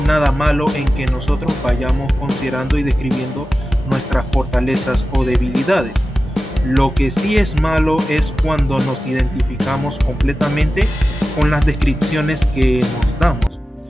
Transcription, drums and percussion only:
0.05 kick, closed hi-hat
0.26 kick, closed hi-hat
0.46 kick, closed hi-hat
0.67 snare, closed hi-hat
0.87 kick, open hi-hat
1.07 kick, closed hi-hat
1.28 kick, closed hi-hat
1.48 snare, closed hi-hat
1.68 kick, closed hi-hat
1.89 kick, closed hi-hat
2.09 kick, closed hi-hat
2.29 snare, closed hi-hat
2.50 open hi-hat
2.70 kick, closed hi-hat
2.90 kick, closed hi-hat
3.11 snare, closed hi-hat
3.31 closed hi-hat
3.52 kick, closed hi-hat
3.72 kick, closed hi-hat
3.92 snare, closed hi-hat
4.13 kick, open hi-hat
4.33 kick, closed hi-hat
4.54 kick, closed hi-hat
4.74 snare, closed hi-hat
4.94 kick, closed hi-hat
5.15 kick, closed hi-hat
5.35 kick, closed hi-hat
5.55 snare, closed hi-hat
5.76 open hi-hat
5.96 kick, closed hi-hat
6.15 kick, closed hi-hat
6.36 snare, closed hi-hat
6.56 kick, closed hi-hat
6.77 kick, closed hi-hat
6.96 kick, closed hi-hat
7.17 snare, closed hi-hat
7.37 kick, open hi-hat
7.58 kick, closed hi-hat
7.78 kick, closed hi-hat
7.98 snare, closed hi-hat
8.18 kick, closed hi-hat
8.39 kick, closed hi-hat
8.59 kick, closed hi-hat
8.79 snare, closed hi-hat
9.00 open hi-hat
9.19 kick, closed hi-hat
9.40 kick, closed hi-hat
9.60 snare, closed hi-hat
9.80 closed hi-hat
10.00 kick, closed hi-hat
10.21 kick, closed hi-hat
10.41 snare, closed hi-hat
10.61 kick, open hi-hat
10.81 kick, crash, tambourine
11.01 kick, closed hi-hat, tambourine
11.20 snare, closed hi-hat, tambourine
11.41 kick, closed hi-hat, tambourine
11.61 kick, closed hi-hat, tambourine
11.81 kick, closed hi-hat, tambourine
12.01 snare, closed hi-hat, tambourine
12.22 open hi-hat, tambourine
12.42 kick, closed hi-hat, tambourine
12.62 kick, closed hi-hat, tambourine
12.81 snare, closed hi-hat, tambourine
13.02 kick, closed hi-hat, tambourine
13.22 kick, closed hi-hat
13.42 kick, closed hi-hat, tambourine

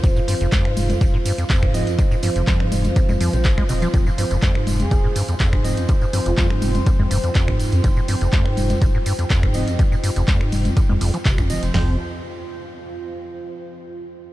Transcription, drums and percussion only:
0.04 kick, closed hi-hat, tambourine
0.16 tambourine
0.28 open hi-hat, tambourine
0.41 closed hi-hat, tambourine
0.52 kick, clap, closed hi-hat, tambourine, low conga
0.65 finger snap
0.77 open hi-hat, tambourine, low conga
0.90 closed hi-hat, tambourine, low conga
1.01 kick, closed hi-hat, tambourine
1.25 open hi-hat, tambourine
1.38 closed hi-hat, tambourine
1.50 kick, clap, closed hi-hat, tambourine
1.63 finger snap, kick
1.74 open hi-hat, tambourine
1.87 closed hi-hat, tambourine
1.99 kick, closed hi-hat, tambourine
2.11 tambourine
2.23 open hi-hat, tambourine
2.36 closed hi-hat, tambourine
2.47 kick, clap, closed hi-hat, tambourine, low conga
2.60 finger snap
2.72 open hi-hat, tambourine, low conga
2.85 closed hi-hat, tambourine, low conga
2.96 kick, closed hi-hat, tambourine
3.09 tambourine, low conga
3.21 open hi-hat, tambourine
3.33 closed hi-hat, tambourine
3.44 kick, clap, closed hi-hat, tambourine
3.58 finger snap, kick
3.69 open hi-hat, tambourine
3.82 closed hi-hat, tambourine
3.94 kick, closed hi-hat, tambourine
4.06 tambourine
4.18 open hi-hat, tambourine
4.30 closed hi-hat, tambourine
4.42 kick, clap, closed hi-hat, tambourine, low conga
4.55 finger snap
4.67 open hi-hat, tambourine, low conga
4.80 closed hi-hat, tambourine, low conga
4.91 kick, closed hi-hat, tambourine
5.16 open hi-hat, tambourine
5.28 closed hi-hat, tambourine
5.40 kick, clap, closed hi-hat, tambourine
5.53 finger snap, kick
5.65 open hi-hat, tambourine
5.77 closed hi-hat, tambourine
5.88 kick, closed hi-hat, tambourine
6.01 tambourine
6.13 open hi-hat, tambourine
6.26 closed hi-hat, tambourine
6.37 kick, clap, closed hi-hat, tambourine, low conga
6.50 finger snap
6.62 open hi-hat, tambourine, low conga
6.75 closed hi-hat, tambourine, low conga
6.86 kick, closed hi-hat, tambourine
6.99 low conga
7.11 open hi-hat, tambourine
7.24 closed hi-hat, tambourine
7.35 kick, clap, closed hi-hat, tambourine
7.48 finger snap, kick
7.60 open hi-hat, tambourine
7.72 closed hi-hat, tambourine
7.84 kick, closed hi-hat, tambourine
7.97 tambourine
8.08 open hi-hat, tambourine
8.21 closed hi-hat, tambourine
8.33 kick, clap, closed hi-hat, tambourine, low conga
8.46 finger snap
8.57 open hi-hat, tambourine, low conga
8.70 closed hi-hat, tambourine, low conga
8.82 kick, closed hi-hat, tambourine
9.06 open hi-hat, tambourine
9.19 closed hi-hat, tambourine
9.30 kick, clap, closed hi-hat, tambourine
9.43 finger snap, kick
9.54 open hi-hat, tambourine
9.68 closed hi-hat, tambourine
9.79 kick, closed hi-hat, tambourine
9.92 tambourine
10.04 open hi-hat, tambourine
10.16 closed hi-hat, tambourine
10.28 kick, clap, closed hi-hat, tambourine, low conga
10.41 finger snap
10.52 open hi-hat, tambourine, low conga
10.65 closed hi-hat, tambourine, low conga
10.77 kick, closed hi-hat, tambourine
10.89 low conga
11.01 open hi-hat, tambourine
11.14 closed hi-hat, tambourine
11.25 kick, clap, closed hi-hat, tambourine
11.38 finger snap, kick, tambourine
11.50 open hi-hat, tambourine
11.63 closed hi-hat, tambourine
11.74 snare, floor tom, open hi-hat

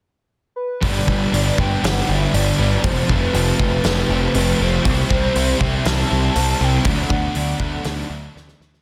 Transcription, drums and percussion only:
0.83 kick, open hi-hat
1.08 kick
1.34 open hi-hat
1.58 kick
1.84 snare, open hi-hat
2.34 open hi-hat
2.84 kick, open hi-hat
3.09 kick
3.34 open hi-hat
3.60 kick
3.84 snare, open hi-hat
4.34 open hi-hat
4.85 kick, open hi-hat
5.10 kick
5.35 open hi-hat
5.61 kick
5.85 snare, open hi-hat
6.36 open hi-hat
6.84 kick, open hi-hat
7.10 kick
7.35 open hi-hat
7.60 kick
7.84 snare, open hi-hat
8.37 snare
8.48 snare
8.61 snare
8.74 snare

